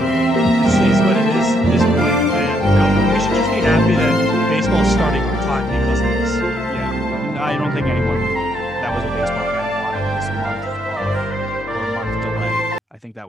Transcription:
Already playing: harp E2 E3 G3 A#3 C4 E4 C5 E5 G5
0.00 cello section C4, french horn section C4, harp G4, viola section G4, flute E5, violin section E5 C6
0.08 harp A#4
0.18 harp C5
0.26 harp G5
0.32 french horn section A#3, cello section A#3, viola section A#3 G4, harp C5, flute E5, violin section A#5
0.42 harp G4
0.50 harp C4
0.58 harp A#3
0.63 tuba E1, double bass section E2, harp E2, french horn section G3, cello section G3, flute A#4, violin section G5
0.74 harp E3
0.82 harp A#3
0.91 harp C4
0.99 viola section A#3 G4, harp G4
1.08 harp A#4
1.13 french horn section A3, cello section A3, flute C5, harp C5, violin section A5
1.25 harp G5
1.31 french horn section A#3, cello section A#3, viola section A#3 G4, harp C5, flute E5, violin section A#5
1.41 harp G4
1.49 harp C4
1.57 harp A#3
1.63 tuba F1, double bass section F2, timpani F2, harp F2, violin section D5
1.72 harp C3
1.78 french horn section A3, cello section A3, harp A3, flute C5, violin section A5
1.87 harp C4
1.95 viola section A3 F4, french horn section D4, cello section D4, harp F4, violin section C5 D6, flute F5
2.04 harp A4
2.13 harp C5
2.22 harp F5
2.29 viola section A3 F4, french horn section C4, cello section C4, violin section A4 C6, harp C5, flute F5
2.39 harp F4
2.46 french horn section A3, cello section A3, harp C4, flute C5, violin section A5
2.55 harp A3
2.61 tuba G1, double bass section G1, harp G2, french horn section G3, cello section G3, flute A#4, violin section C5 G5
2.70 harp G3
2.78 harp A#3
2.87 harp C4
2.95 viola section A#3 E4, harp E4
3.04 harp A#4
3.10 french horn section A3, cello section A3, harp C5, flute C5, violin section A5
3.21 harp E5
3.28 french horn section A#3, cello section A#3, viola section A#3 E4, harp C5, flute E5, violin section A#5
3.37 harp E4
3.45 french horn section C4, harp C4, cello section C4, flute E5, violin section C6
3.54 harp A#3
3.61 tuba A1, double bass section A1, harp A2, french horn section A#3, cello section A#3, violin section C5 A#5, flute D5
3.70 harp F3
3.78 french horn section A3, harp A3, cello section A3, flute C5, violin section A5
3.87 harp C4
3.95 viola section A3 F4, french horn section C4, cello section C4, harp F4, flute F5, violin section C6
4.05 harp A4
4.13 harp C5
4.22 harp F5
4.30 french horn section A3, viola section A3 F4, cello section A3, harp C5, flute C5, violin section A5
4.39 harp F4
4.47 harp C4
4.55 harp A3
4.62 tuba A#1, double bass section A#1, harp A#2, french horn section G3, cello section G3, violin section A#4 G5, flute A#4
4.71 harp A#3
4.80 harp G3
4.88 harp D4
4.97 french horn section F3, cello section F3, viola section G3 G4, harp G4, flute A4, violin section F5
5.05 harp D4
5.15 harp D5
5.23 harp G5
5.31 french horn section G3, viola section G3 G4, cello section G3, flute A#4, harp D5, violin section D5 G5
5.41 harp G4
5.50 harp D4
5.58 harp G3
5.66 tuba C2, double bass section C2, harp C3, french horn section A#3, cello section A#3, violin section C5 A#5, flute D5
5.75 harp A3
5.84 harp C4
5.94 harp F4
6.03 viola section A3 F4, harp A4, oboe C5
6.13 harp C5
6.21 oboe F5, harp F5
6.31 harp A5
6.40 french horn section A3, viola section A3 F4, cello section A3, flute C5, harp F5, violin section A5
6.49 harp A4
6.57 harp F4, oboe E5
6.65 harp C4
6.74 double bass section C2, tuba C2, harp C3
6.82 timpani C3, harp G3
6.91 harp C4, oboe C5
6.97 timpani C3
7.01 harp E4
7.10 timpani C3, viola section G3 E4, harp G4
7.18 timpani C3, harp C5
7.28 timpani C3, harp E5
7.36 timpani C3, harp G5
7.44 timpani C3, viola section G3 E4, violin section G4 D5, oboe D5, flute D5, harp E5
7.51 timpani C3, harp G4
7.59 timpani C3
7.63 timpani C3, harp E4, violin section G4 A#4, flute A#4, oboe A#4
7.71 timpani C3, harp C4
7.79 double bass section F1, harp F2, cello section F2, timpani F2, viola section A4, violin section A4 C5, flute C5, oboe C5
7.97 harp A3
8.15 french horn section A3 C4, harp C4, violin section A5 C6, oboe C6, flute C6
8.35 harp F4, violin section G5 A#5, oboe A#5, flute A#5
8.53 french horn section A3 C4, harp A4, viola section C5, violin section F5 A5, flute A5, oboe A5
8.72 harp C4
8.87 double bass section F1, harp F2, cello section F2, viola section D5, violin section E5 G5, oboe G5, flute G5
9.05 harp A3
9.22 french horn section A3 C4, harp C4, violin section C5 F5, flute F5, oboe F5
9.40 harp F4
9.58 french horn section A3 C4, harp A4, violin section F5 A5, oboe A5, flute A5
9.75 harp C4
9.92 double bass section G1, harp G2, cello section G2, viola section C5, violin section E5 G5, oboe G5, flute G5
10.10 harp A#3
10.27 french horn section A#3 E4, harp C4, viola section A#4
10.44 harp E4, violin section D5 F5, oboe F5, flute F5
10.63 french horn section A#3 E4, harp A#4, violin section C5 E5, viola section C5, oboe E5, flute E5
10.82 harp C4
10.97 double bass section G1, cello section G2, harp G2, violin section A#4 D5, oboe D5, flute D5
11.14 harp A#3, violin section G4 A#4, oboe A#4, flute A#4
11.32 french horn section A#3 E4, harp C4, violin section G4 C5, oboe C5, flute C5
11.52 harp E4
11.67 french horn section A#3 E4, viola section A#4, violin section A#4 D5, harp A#4, oboe D5, flute D5
11.86 harp C4
12.02 double bass section A1, harp A2, cello section A2, viola section A4, violin section A4 C5, flute C5, oboe C5
12.20 harp A3
12.36 french horn section A3 F4, harp C4, viola section C5, violin section A5 C6, flute C6, oboe C6
12.55 harp F4
12.71 french horn section A3 F4, harp A4, violin section F5 A5, oboe A5, flute A5

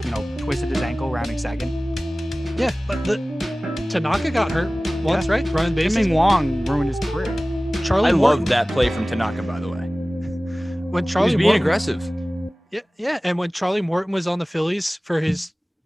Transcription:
Already playing: tonewheel organ D2
0.02 snare, ride
0.15 tonewheel organ F2 C4, kick, ride
0.28 tonewheel organ D#2
0.36 tonewheel organ C2 D4, ride
0.50 tonewheel organ C2 F4, kick, hi-hat pedal, ride
0.75 hollow-body jazz guitar D#3 A3 D4, tonewheel organ D#4, snare, ride
0.89 tonewheel organ D2
1.10 tonewheel organ D4
1.21 tonewheel organ A1 C#4 D4, kick, hi-hat pedal, ride
1.60 tonewheel organ C2 E4, kick, ride
1.97 tonewheel organ E2, kick, hi-hat pedal, ride
2.19 ride
2.31 tonewheel organ D2, kick, ride
2.45 snare
2.57 snare
2.68 tonewheel organ C2, kick, hi-hat pedal, ride
2.92 hollow-body jazz guitar G3 C4 E4, ride
3.05 tonewheel organ C3 C4, kick, ride
3.30 tonewheel organ D4
3.40 tonewheel organ A#2 D#4, kick, snare, hi-hat pedal, ride
3.63 hollow-body jazz guitar G3 C4 E4
3.77 tonewheel organ A2 E4, kick, ride
4.13 tonewheel organ E2 D4, kick, snare, hi-hat pedal, ride
4.37 tonewheel organ E4, ride
4.49 tonewheel organ C2, hollow-body jazz guitar G3 A#3 E4, kick, ride
4.72 tonewheel organ C2
4.85 tonewheel organ D2, kick, snare, hi-hat pedal, ride
5.08 ride
5.21 tonewheel organ C2, kick, ride
5.44 snare
5.58 tonewheel organ A#1, kick, snare, hi-hat pedal, ride
5.81 ride
5.94 tonewheel organ A1 C4, kick, ride
6.19 tonewheel organ D4
6.30 tonewheel organ G1 E4, kick, snare, hi-hat pedal, ride
6.66 tonewheel organ A1 G4, kick, ride
6.94 tonewheel organ G4
7.02 tonewheel organ A#1, kick, snare, hi-hat pedal, ride
7.07 tonewheel organ A4
7.25 hollow-body jazz guitar G3 A#3 E4, tonewheel organ E4, ride
7.38 tonewheel organ C2, kick, ride
7.73 tonewheel organ D2, kick, snare, hi-hat pedal, ride
8.10 tonewheel organ E2, kick, ride
8.46 tonewheel organ G2, kick, snare, hi-hat pedal, ride
8.69 hollow-body jazz guitar F3 A3 D#4 G4, ride
8.82 tonewheel organ F2 C4, hollow-body jazz guitar F3 A3 D#4 G4, kick, crash
9.05 cymbal swell

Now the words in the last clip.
you know, twisted his ankle rounding second. yeah, but the Tanaka got hurt once, right? Running the bases. Ming Wang ruined his career. Charlie I Morton, love that play from Tanaka, by the way. when He Charlie was being Morton, aggressive. Yeah, yeah. And when Charlie Morton was on the Phillies for his